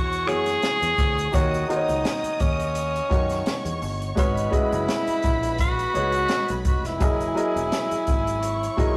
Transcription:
Already playing: E2 E3 B3 F#4 G#4 C#5 D#5 C#6
0.12 closed hi-hat, shaker
0.26 F#2 E3 B3 F#4 G#4 C#5, closed hi-hat
0.46 snare, closed hi-hat, shaker
0.62 snare, closed hi-hat, shaker
0.82 E2, closed hi-hat, shaker
0.98 D2, kick, closed hi-hat, shaker
1.18 closed hi-hat, shaker
1.32 D#2 D#3 D#4 F#4 A#4 C#5 D#5 D#6, kick, closed hi-hat, shaker
1.54 closed hi-hat, shaker
1.68 D#3 D#4 F#4 A#4 C5, closed hi-hat
1.76 C#5
1.88 C#2, closed hi-hat, shaker
2.05 snare, closed hi-hat, shaker
2.23 muted fingered electric bass stroke, closed hi-hat, shaker
2.40 D#2 C#4, kick, closed hi-hat, shaker
2.60 closed hi-hat, shaker
2.75 closed hi-hat, shaker
2.96 closed hi-hat, shaker
3.09 F#2 D#3 D#4 F#4 A#4 C#5 C#6, kick, closed hi-hat
3.29 snare, closed hi-hat, shaker
3.46 snare, closed hi-hat, shaker
3.65 E2, closed hi-hat, shaker
3.82 G1, open hi-hat, shaker
4.02 closed hi-hat, shaker
4.15 G#1 G#3 C#4 D#4 F#4 G#4 B4 C#5 B5, kick, closed hi-hat, shaker
4.37 closed hi-hat, shaker
4.51 G#3 C#4 E4 F#4 G#4 B4 D#5, kick, closed hi-hat
4.72 F#1, closed hi-hat, shaker
4.88 snare, closed hi-hat, shaker
5.07 muted fingered electric bass stroke, closed hi-hat, shaker
5.22 A#1, kick, closed hi-hat, shaker
5.43 closed hi-hat, shaker
5.58 F#4, kick, closed hi-hat, shaker
5.79 closed hi-hat, shaker
5.94 C#2 G#3 D#4 F#4 G#4 B4 C#5, closed hi-hat
6.12 closed hi-hat, shaker
6.28 snare, closed hi-hat, shaker
6.48 B1, closed hi-hat, shaker
6.65 F1 F#4, kick, closed hi-hat, shaker
6.84 E4, snare, closed hi-hat, shaker
6.99 F#1 F#3 E4 G#4 A#4 D#5 G#5, kick, closed hi-hat, shaker
7.20 closed hi-hat, shaker
7.35 F#3 E4 G#4 A#4 D#5, closed hi-hat
7.56 E1, closed hi-hat, shaker
7.72 snare, closed hi-hat, shaker
7.91 muted fingered electric bass stroke, closed hi-hat, shaker
8.07 G#1, kick, closed hi-hat, shaker
8.27 closed hi-hat, shaker
8.42 C#5 C#6, closed hi-hat, shaker
8.63 closed hi-hat, shaker
8.77 B1 F#3 E4 G#4 A#4 D#5, kick, closed hi-hat

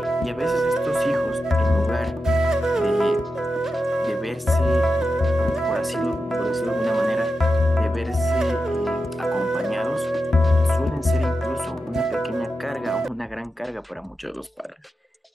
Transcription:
Already playing: E2 B2
0.03 E5, tabla na
0.22 tabla ke
0.40 B4, tabla na
0.58 tabla te
0.77 C#5, tabla tin
0.95 tabla na
1.14 tabla te
1.32 tabla te
1.44 E5
1.51 E2 B2 C#5, tabla na, tabla ge
1.70 tabla ge
1.89 tabla na
2.08 tabla ke
2.17 tabla te
2.25 E5, tabla tin, tabla ge
2.45 tabla na
2.53 C#5
2.62 B4, tabla na
2.79 G#4, tabla na
3.00 tabla na
3.19 tabla ke
3.35 B4 C#5, tabla na
3.56 tabla te
3.67 E5
3.73 C#5, tabla tin
3.92 tabla na
4.11 tabla te
4.29 tabla te
4.47 C#5, tabla na, tabla ge
4.53 E5
4.60 C#5
4.66 tabla ge
4.83 tabla na
5.02 B4, tabla te
5.19 C#5, tabla tin, tabla ge
5.39 tabla na
5.48 tabla ke
5.57 E5, tabla na
5.76 C#5, tabla na
5.94 E4, tabla na
6.13 tabla ke
6.31 B4, tabla na
6.50 tabla te
6.67 C#5, tabla tin
6.87 tabla na
7.04 tabla te
7.22 tabla te
7.40 E2 B2 C#5, tabla na, tabla ge
7.59 tabla ge
7.77 tabla na
7.95 tabla te
8.07 F#5
8.14 F#5, tabla tin, tabla ge
8.18 E5
8.32 tabla na
8.41 C#5
8.50 B4, tabla na
8.68 G#4, tabla na
8.87 tabla na
9.05 tabla ke
9.23 B4, tabla na
9.41 tabla te
9.60 E5, tabla tin
9.65 C#5
9.78 tabla na
9.96 tabla te
10.15 tabla te
10.33 C#5, tabla na, tabla ge
10.51 tabla ge
10.69 tabla na
10.87 tabla ke
10.97 tabla te
11.05 E5, tabla tin, tabla ge
11.23 B4, tabla na
11.41 C#5, tabla na
11.60 tabla na
11.78 tabla te
11.87 tabla te
11.94 E5, tabla ke
12.05 tabla te
12.13 B4, tabla na
12.32 C#5, tabla te
12.50 tabla tin
12.68 tabla na
12.86 E5, tabla te
13.04 tabla te

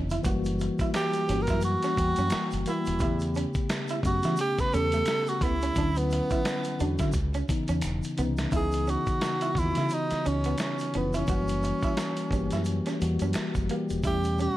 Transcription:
Already playing: F1 C#3 E3 B3 E4 D#5
0.10 E4, closed hi-hat, shaker
0.23 F#1 E3 G3 A#3 F#4, kick, closed hi-hat, shaker
0.44 closed hi-hat, shaker
0.59 muted clean electric guitar stroke, closed hi-hat, shaker
0.79 E4, muted fingered electric bass stroke, kick, closed hi-hat, shaker
0.94 G4, finger snap, muted clean electric guitar stroke, snare, closed hi-hat, shaker
1.13 closed hi-hat, shaker
1.27 G1 E3 G3 A#3 C#4 F#4, closed hi-hat, shaker
1.42 A#4
1.47 F#2 E4, kick, snare, closed hi-hat, shaker
1.61 F#4, closed hi-hat, shaker
1.83 C#4, snare, closed hi-hat, shaker
1.96 E2 E3 G3 A#3 G5, muted clean electric guitar stroke, kick, closed hi-hat, shaker
2.16 F#2 C#4, closed hi-hat, shaker
2.30 finger snap, muted fingered electric bass stroke, snare, closed hi-hat, shaker
2.51 F#1, closed hi-hat, shaker
2.65 E3 G3 A#3 E4 F#4, closed hi-hat, shaker
2.85 D#1, closed hi-hat, shaker
2.99 E2 B2 A3 B3 E4 G4, kick, closed hi-hat, shaker
3.06 C#3
3.20 closed hi-hat, shaker
3.35 C#4, closed hi-hat, shaker
3.54 muted fingered electric bass stroke, kick, closed hi-hat, shaker
3.69 finger snap, snare, closed hi-hat, shaker
3.88 E4, closed hi-hat, shaker
4.03 F#2 C#3 A3 B3 C#4 F#4, muted clean electric guitar stroke, kick, closed hi-hat, shaker
4.23 E3 E4, snare, closed hi-hat, shaker
4.37 muted clean electric guitar stroke, closed hi-hat, shaker
4.41 G4
4.58 B4, muted fingered electric bass stroke, kick, snare, closed hi-hat, shaker
4.72 E2 C#3 A3 B3 C#4 G4 A4, closed hi-hat, shaker
4.92 A3, closed hi-hat, shaker
5.06 finger snap, muted clean electric guitar stroke, snare, closed hi-hat, shaker
5.27 F#4, closed hi-hat, shaker
5.41 C#2 B3 E4, kick, closed hi-hat, shaker
5.62 C#4, closed hi-hat, shaker
5.76 D2 D3 F#3 C#4 D4 E4, kick, closed hi-hat, shaker
5.95 B3, closed hi-hat, shaker
6.10 muted clean electric guitar stroke, closed hi-hat, shaker
6.30 E4, muted fingered electric bass stroke, kick, closed hi-hat, shaker
6.45 finger snap, muted clean electric guitar stroke, snare, closed hi-hat, shaker
6.64 closed hi-hat, shaker
6.79 E2 D3 F#3 C#4 D4 F#4, closed hi-hat, shaker
6.99 D3 E4, kick, snare, closed hi-hat, shaker
7.12 C#2, kick, closed hi-hat, shaker
7.34 C#4, closed hi-hat, shaker
7.48 C#3 E3 B3 D#4, muted clean electric guitar stroke, muted fingered electric bass stroke, kick, closed hi-hat, shaker
7.68 E2 C#4, closed hi-hat, shaker
7.81 E1, finger snap, closed hi-hat, shaker
8.03 closed hi-hat, shaker
8.17 C2 E3 B3 C#4 D#4, closed hi-hat, shaker
8.37 snare, closed hi-hat, shaker
8.51 C#2 C#3 E3 B3 D#4 E4, kick, closed hi-hat, shaker
8.56 G#4
8.72 closed hi-hat, shaker
8.87 C#4 F#4, closed hi-hat, shaker
9.07 muted fingered electric bass stroke, kick, closed hi-hat, shaker
9.21 finger snap, snare, closed hi-hat, shaker
9.41 E4, closed hi-hat, shaker
9.55 D#2 C#3 E3 B3 F4, muted clean electric guitar stroke, kick, closed hi-hat, shaker
9.59 E4
9.64 F#4
9.75 C#3 E4, snare, closed hi-hat, shaker
9.89 muted clean electric guitar stroke, closed hi-hat, shaker
9.94 D#4
10.10 muted fingered electric bass stroke, snare, closed hi-hat, shaker
10.25 C#2 C#4, closed hi-hat, shaker
10.44 B3, closed hi-hat, shaker
10.58 finger snap, muted clean electric guitar stroke, snare, closed hi-hat, shaker
10.62 C#4
10.79 closed hi-hat, shaker
10.93 F1 C#3 E3 B3 C#4 E4, closed hi-hat
11.13 C#4 E4, closed hi-hat, shaker
11.27 F#1 E3 G3 A#3 F#4, kick, closed hi-hat, shaker
11.48 closed hi-hat, shaker
11.63 muted clean electric guitar stroke, closed hi-hat, shaker
11.82 E4, muted fingered electric bass stroke, kick, closed hi-hat, shaker
11.97 finger snap, muted clean electric guitar stroke, snare, closed hi-hat, shaker
12.16 closed hi-hat, shaker
12.30 G1 E3 G3 A#3 C#4 G4, kick, closed hi-hat, shaker
12.51 F#2 E4, snare, closed hi-hat, shaker
12.65 closed hi-hat, shaker
12.86 C#4, snare, closed hi-hat, shaker
13.00 E2 E3 G3 A#3 F#4, muted clean electric guitar stroke, closed hi-hat, shaker
13.19 F#2 C#4, closed hi-hat, shaker
13.33 finger snap, muted fingered electric bass stroke, snare, closed hi-hat, shaker
13.55 F#1, kick, closed hi-hat, shaker
13.68 E3 G3 A#3 G4, closed hi-hat
13.89 D#1, closed hi-hat, shaker
14.03 E2 B2 G3 A3 C#4 E4 G4, kick, closed hi-hat, shaker
14.24 closed hi-hat, shaker
14.38 C#4 F#4, closed hi-hat, shaker

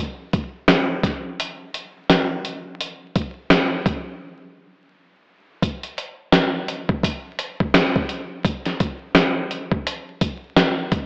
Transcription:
0.33 kick, closed hi-hat
0.68 snare, closed hi-hat
1.03 kick, snare, closed hi-hat
1.40 closed hi-hat
1.74 closed hi-hat
2.10 snare, closed hi-hat
2.45 closed hi-hat
2.81 closed hi-hat
3.16 kick, closed hi-hat
3.50 snare, closed hi-hat
3.86 kick, closed hi-hat
5.62 kick, closed hi-hat
5.83 closed hi-hat
5.98 closed hi-hat
6.32 snare, closed hi-hat
6.68 closed hi-hat
6.89 kick
7.03 kick, closed hi-hat
7.39 closed hi-hat
7.60 kick
7.74 snare, closed hi-hat
7.96 kick
8.09 closed hi-hat
8.45 kick, closed hi-hat
8.65 snare, closed hi-hat
8.80 kick, closed hi-hat
9.15 snare, closed hi-hat
9.51 closed hi-hat
9.71 kick
9.87 closed hi-hat
10.21 kick, closed hi-hat
10.56 snare, closed hi-hat
10.92 kick, closed hi-hat

